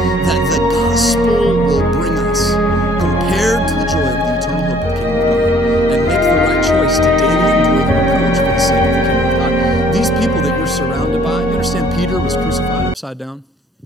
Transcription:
Already playing: F1 F2 F#3 C#4 F#4 A#4 C#5 F#5 A#5 C#6
0.25 F2
0.55 F2 A#3 C#4 A#4
0.86 F2
1.17 F3
1.47 F3
1.77 F2 G#3 C#4 D#4 G#4 C#5 D#5 G#5
2.08 F3
2.39 F2
2.60 A5
2.69 F2
3.00 F2 F3 F4
3.31 F2
3.61 F2 G#3 D#4
3.91 F2
4.22 F3
4.52 F3
4.83 F1 F2 G3 A#3 D#4 G4 A#4 G5 A#6 B6
5.14 F3
5.45 F2
5.75 F2
6.06 F2 F4 F5
6.36 F2
6.67 F2 D#4 D#5
6.98 F2
7.28 F3
7.59 F3
7.88 F2 A#3 C#4 C#5
8.20 F3
8.51 F2
8.81 F2
9.12 F2 C4 C5
9.42 F2
9.73 F2 A#3 A#4
10.04 F2 C4 C5
10.35 F3
10.66 F3
10.95 F1 F2 A#3 C#4 A#4 F#5
11.26 F3
11.57 F2
11.88 F2
12.18 F2 G#3 G#4
12.49 F2
12.79 F2 F#3 A#3 C#4 F#4

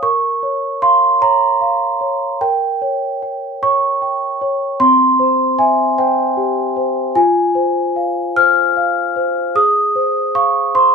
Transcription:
0.03 A#4 C#6
0.43 C#5
0.82 F5 C6
1.22 C#5 A#5
1.61 F5
2.01 C#5
2.41 A#4 G5
2.82 C#5
3.22 G5
3.63 C#5 C#6
4.02 G5
4.42 C#5
4.80 C4 C6
5.19 C5
5.59 E5 G#5
5.98 C5 G5
6.37 G4
6.76 C5
7.15 F4 G#5
7.55 C5
7.96 F5
8.36 C5 F6
8.77 F5
9.16 C5
9.55 G#4 D#6
9.95 C5
10.35 F5 C#6
10.75 C5 C6

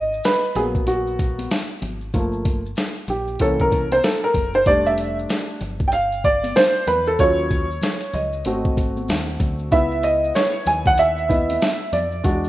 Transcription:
Already playing: G#1 D#5
0.13 maracas
0.24 B4, snare, closed hi-hat, maracas
0.44 maracas
0.55 A#1 F#3 A#3 B3 G#4, closed hi-hat, low conga, maracas
0.75 kick, maracas
0.87 F#4, closed hi-hat, maracas
1.07 maracas
1.19 kick, closed hi-hat, maracas
1.39 closed hi-hat, high conga, maracas
1.50 snare, closed hi-hat, maracas
1.71 maracas
1.82 G#1, closed hi-hat, high conga, low conga, maracas
2.01 maracas
2.13 G1 F3 A3 A#3, kick, closed hi-hat, maracas
2.33 maracas
2.45 kick, closed hi-hat, maracas
2.66 maracas
2.76 snare, closed hi-hat, maracas
2.97 maracas
3.08 A#1 G4, closed hi-hat, low conga, maracas
3.28 maracas
3.39 C2 E3 A#3 C#4 A4, kick, closed hi-hat, maracas
3.60 A#4, kick, maracas
3.72 kick, closed hi-hat, maracas
3.92 C5, closed hi-hat, high conga, maracas
4.03 A4, snare, closed hi-hat, maracas
4.23 A#4, maracas
4.34 F#1, kick, closed hi-hat, high conga, low conga, maracas
4.53 C5, maracas
4.66 F1 G3 A3 D4 D5, kick, closed hi-hat, maracas
4.86 E5, maracas
4.98 closed hi-hat, maracas
5.19 maracas
5.29 snare, closed hi-hat, maracas
5.50 maracas
5.61 G1, closed hi-hat, low conga, maracas
5.80 kick, maracas
5.88 G5
5.92 F5, closed hi-hat, maracas
6.12 maracas
6.24 D5, kick, closed hi-hat, maracas
6.44 closed hi-hat, high conga, maracas
6.56 C5, snare, closed hi-hat, maracas
6.76 maracas
6.87 E2 B4, closed hi-hat, high conga, low conga, maracas
7.06 A4, maracas
7.19 D#2 F#3 C#4 F4 C#5, kick, closed hi-hat, maracas
7.38 maracas
7.51 kick, closed hi-hat, maracas
7.71 maracas
7.82 snare, closed hi-hat, low conga, maracas
8.01 closed hi-hat, maracas
8.13 C#2 D#5, closed hi-hat, low conga, maracas
8.33 maracas
8.45 G#1 A3 C4 F#4, closed hi-hat, maracas
8.65 kick, maracas
8.77 kick, closed hi-hat, maracas
8.97 high conga, maracas
9.08 D#2, snare, closed hi-hat, maracas
9.29 maracas
9.40 D2, kick, closed hi-hat, high conga, low conga, maracas
9.59 maracas
9.71 C#2 B3 E4 E5, kick, closed hi-hat, maracas
9.91 maracas
10.03 D#5, closed hi-hat, maracas
10.24 maracas
10.34 C#5, snare, closed hi-hat, maracas
10.55 maracas
10.66 D#2 G#5, closed hi-hat, low conga, maracas
10.86 F#5, kick, maracas
10.98 E5, closed hi-hat, maracas
11.18 maracas
11.29 B3 E4 D#5, kick, closed hi-hat, maracas
11.50 closed hi-hat, high conga, maracas
11.61 snare, closed hi-hat, maracas
11.82 maracas
11.93 F2 D5, closed hi-hat, high conga, low conga, maracas
12.12 maracas
12.24 E2 G#3 D4 F#4, kick, closed hi-hat, maracas
12.44 maracas

